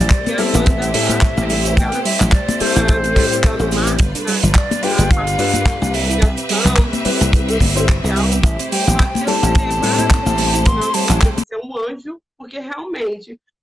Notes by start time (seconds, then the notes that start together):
Already playing: A3 E4 G4 C5 D5
0.10 G3, kick, clap, closed hi-hat, cabasa, shaker
0.26 C4, closed hi-hat, high conga, shaker
0.38 G3 C4 E4 A4 E5, open hi-hat, cabasa
0.53 A1 E4, closed hi-hat, high conga, cabasa, shaker
0.66 E4, kick, closed hi-hat, cabasa, shaker
0.82 C4, closed hi-hat, shaker
0.93 A2 G3 C4 E4 A4, open hi-hat, cabasa
1.09 E4, closed hi-hat, high conga, cabasa, shaker
1.21 G3, kick, clap, closed hi-hat, cabasa, shaker
1.37 A1 C4, high conga, cabasa, shaker
1.50 G3, open hi-hat, cabasa
1.65 E4, closed hi-hat, cabasa, shaker
1.77 G3 G5, kick, closed hi-hat, cabasa, shaker
1.92 C4, closed hi-hat, cabasa, shaker
2.05 G3 E5, open hi-hat, cabasa
2.20 A1 E4, clap, closed hi-hat, low conga, cabasa, shaker
2.32 G3 D5, kick, clap, closed hi-hat, cabasa, shaker
2.48 C4, closed hi-hat, high conga, shaker
2.60 G3 C4 E4 A4 C5, muted slap bass stroke, open hi-hat, cabasa
2.76 A1 E4, closed hi-hat, high conga, cabasa, shaker
2.88 G3 C4 E4 A4, kick, closed hi-hat, cabasa, shaker
3.04 C4, closed hi-hat, shaker
3.15 A2 G3 C4 E4 C5, kick, open hi-hat, cabasa
3.32 E4, closed hi-hat, shaker
3.44 G3, kick, clap, closed hi-hat, cabasa, shaker
3.59 A1 C4, cabasa, shaker
3.71 G3, open hi-hat, cabasa
3.87 E4, closed hi-hat, cabasa, shaker
3.99 G1 G3 D4 F4 B4, kick, closed hi-hat, cabasa, shaker
4.15 D4, closed hi-hat, cabasa, shaker
4.27 G3, open hi-hat, cabasa
4.42 G1 F4, closed hi-hat, low conga, cabasa, shaker
4.55 G3 D5, kick, clap, closed hi-hat, cabasa, shaker
4.71 D4, closed hi-hat, high conga, shaker
4.82 G3 D4 F4 B4 G5, open hi-hat, cabasa
4.98 G1 F4, closed hi-hat, high conga, cabasa, shaker
5.11 F4 F5, kick, closed hi-hat, cabasa, shaker
5.26 D4, closed hi-hat, shaker
5.38 G2 G3 D4 F4 B4, open hi-hat, cabasa
5.53 F4, closed hi-hat, high conga, cabasa, shaker
5.66 G3, kick, clap, closed hi-hat, cabasa, shaker
5.82 C2 D4, high conga, cabasa, shaker
5.94 G3 C4 G4 E5, open hi-hat, cabasa
6.10 E4, closed hi-hat, cabasa, shaker
6.22 C2 G3, kick, closed hi-hat, cabasa, shaker
6.37 C4, closed hi-hat, cabasa, shaker
6.49 G3, open hi-hat, cabasa
6.65 C2 E4, clap, closed hi-hat, low conga, cabasa, shaker
6.77 G3, kick, clap, closed hi-hat, cabasa, shaker
6.93 C4, closed hi-hat, high conga, shaker
7.05 G3 C4 E4 B4, muted slap bass stroke, open hi-hat, cabasa
7.21 C2 E4, closed hi-hat, high conga, cabasa, shaker
7.32 G3 C4 E4 B4, kick, closed hi-hat, cabasa, shaker
7.49 C4, closed hi-hat, cabasa, shaker
7.60 G1 G3, kick, open hi-hat, high conga, cabasa
7.75 G3 C4 E4 C5, closed hi-hat, cabasa, shaker
7.89 E4, kick, clap, closed hi-hat, cabasa, shaker
8.04 C2 B4, cabasa, shaker
8.16 G3, open hi-hat, cabasa
8.32 B3, closed hi-hat, cabasa, shaker
8.43 A1 G3 A3 E4 C5 E5, kick, closed hi-hat, cabasa, shaker
8.59 C4, closed hi-hat, cabasa, shaker
8.72 G3 G5, open hi-hat, cabasa
8.87 A1 E4, closed hi-hat, low conga, cabasa, shaker
9.00 G3, kick, clap, closed hi-hat, cabasa, shaker
9.15 C4, closed hi-hat, high conga, shaker
9.27 G3 C4 E4 A4 A5, open hi-hat, cabasa
9.43 A1 E4, closed hi-hat, high conga, cabasa, shaker
9.55 E4, kick, closed hi-hat, cabasa, shaker
9.71 C4, closed hi-hat, shaker
9.81 A2 G3 C4 E4 A4, open hi-hat, cabasa
9.98 E4, closed hi-hat, high conga, cabasa, shaker
10.11 G3, kick, clap, closed hi-hat, cabasa, shaker
10.26 A1 G4, high conga, cabasa, shaker
10.38 G3, open hi-hat, cabasa
10.54 E4, closed hi-hat, cabasa, shaker
10.66 A1 G3 C6, kick, closed hi-hat, cabasa, shaker
10.82 C4, closed hi-hat, cabasa, shaker
10.94 G3 A5, open hi-hat, cabasa
11.09 A1 E4, clap, closed hi-hat, low conga, cabasa, shaker
11.22 G3 G5, kick, clap, closed hi-hat, cabasa, shaker
11.38 C4, closed hi-hat, high conga, shaker